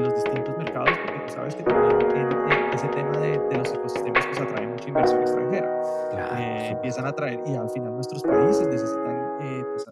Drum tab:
HH |x-x-x-x-x-x-x-o-|x-x-x-x-x-x-x-x-|x-x-x-x-x-x-x-x-|----------------|
CP |--------x-------|--------x-------|--------x-------|----------------|
SD |--------o-------|--------o-------|--------o-------|----------------|
BD |--oo--o---o-----|o-oo--o---o-----|--oo--o---o-o---|----------------|

HH |----------------|----------------|
CP |----------------|----------------|
SD |----------------|----------------|
BD |----------------|----------------|